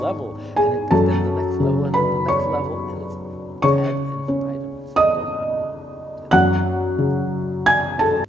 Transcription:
Already playing: G#2 D#3 C#5 D#5 C#6 D#6
0.56 G#4 G#5
0.91 F#2 A4 A5
1.60 C#3
1.94 B4 B5
2.28 C#5 C#6
3.62 C#3 C#5 C#6
4.28 C#4
4.96 D#5 D#6
6.31 F#2 F#5 F#6
6.98 C#3
7.66 G#5 G#6
7.99 A4 A5

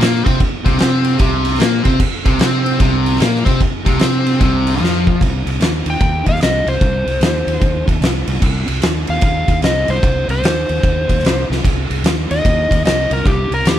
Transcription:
0.00 A#2 A#3, snare, ride
0.16 snare
0.24 C3 C4, kick, ride
0.40 kick, ride
0.65 C2 C3, kick, ride
0.78 C3 C4, snare, ride
1.05 ride
1.18 C2 C3, kick, ride
1.45 ride
1.55 snare
1.59 A#2 A#3, snare, ride
1.84 C3 C4, kick, ride
2.00 kick, crash
2.25 C2 C3, kick, ride
2.39 C3 C4, snare, ride
2.66 ride
2.80 C2 C3, kick, ride
3.06 ride
3.16 snare
3.20 A#2 A#3, snare, ride
3.35 snare
3.45 C3 C4, kick, ride
3.60 kick, ride
3.86 C2 C3, kick, ride
3.99 C3 C4, snare, ride
4.26 ride
4.40 C2 C3, kick, ride
4.67 ride
4.76 snare
4.81 F2 F3, snare
5.07 kick
5.21 C2, kick, ride
5.46 C2, ride
5.60 D#2, snare, ride
5.86 D#2, ride
5.90 G5
6.00 D#2, kick, ride
6.26 D#2 F5, kick, ride
6.36 snare
6.41 C2 D#5, snare, ride
6.66 C2 C5, ride
6.81 C2, kick, ride
7.06 C2, ride
7.21 D#2, snare, ride
7.47 D#2, ride
7.62 D#2, kick, ride
7.88 D#2, kick, ride
8.01 C2, snare, ride
8.27 C2, ride
8.42 C2, kick, crash
8.68 C2, ride
8.82 D#2, snare, ride
9.07 D#2 F5, ride
9.21 D#2, kick, ride
9.48 D#2, kick, ride
9.62 C2 D#5, snare, ride
9.88 C2 C5, ride
10.03 C2, kick, ride
10.28 C2 C5, ride
10.42 D#2, snare, ride
10.69 D#2, ride
10.83 D#2, kick, ride
11.09 D#2, kick, ride
11.19 snare
11.23 C2, snare, ride
11.50 C2, snare
11.64 C2, kick, ride, crash
11.90 C2, ride
12.04 D#2, snare, ride
12.31 D#2 D#5, ride
12.44 D#2, kick, ride
12.71 D#2, kick, ride
12.85 C2 D#5, snare, ride
13.11 C2 A#4, ride
13.26 C2 G4, kick, ride
13.50 C2 A#4, ride
13.65 D#2 G4, snare, ride

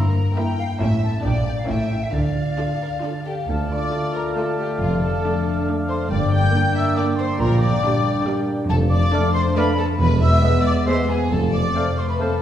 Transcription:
Already playing: G2 A#3 E4 A#4 E5 A#5
0.15 A#4
0.37 A#3 E4 E5 G5
0.58 A#4 F5
0.80 A1 A2 C#4 E4 E5 G5
1.02 E4 E5 A5
1.23 A#1 A#2 D4 A#4 D5 G5
1.46 A#4 D5 G5
1.57 F5
1.68 A1 A2 C#4 E4 A#4 E5 G5
1.91 A#4 C#5
2.02 E5
2.13 D2 D3 D5 F5
2.36 F4
2.58 D4 F4 A4 D5
2.81 A#4 F5
3.04 D4 F4 A4
3.25 G4 A4 F5 G5
3.48 D2 D3 A3 F4 A4 D5 F5 A5
3.70 A3 D5 D6
3.92 A3 F4
4.13 A4 A#4 A#5
4.36 A3 F4 A4 D5 A5
4.58 G4 G5
4.80 F1 F2 D4 F4 F5
5.01 F3 A4 A5
5.23 A3 D4
5.45 A4
5.67 A3 D4 D5
5.89 A4 C5 C6
6.10 G1 G2 A#3 D5 G5 D6
6.32 D3 G5 G6
6.53 A#3 D4
6.74 A#4 E5 E6
6.96 A#3 D4 D5 D6
7.18 A#4 C5 C6
7.40 A#1 A#2 G3 D4 A#4 A#5
7.60 A#3 D5 D6
7.83 G3 D4
8.05 G4
8.26 G3 D4
8.48 G4
8.69 F1 F2 A3 A4 A5
8.90 F3 D5 D6
9.13 A3 D4 D5 F5
9.33 A4 C5 C6
9.56 A3 D4 B4 D5 F5 B5
9.78 A4 A5
10.00 E1 E2 G#3 B3 B4 B5
10.22 B2 E5 E6
10.43 G#3 B3 B4 E5
10.64 G#4 D5 D6
10.87 G#3 B3 B4 C5 E5 C6
11.08 G#4 G#5
11.30 F1 F2 A3 C4 A4 A5
11.51 C3 D5 D6
11.75 A3 C4 C5 F5
11.97 A4 C5 C6
12.07 B4 B5
12.19 A3 C4 A4 C5 F5 A5

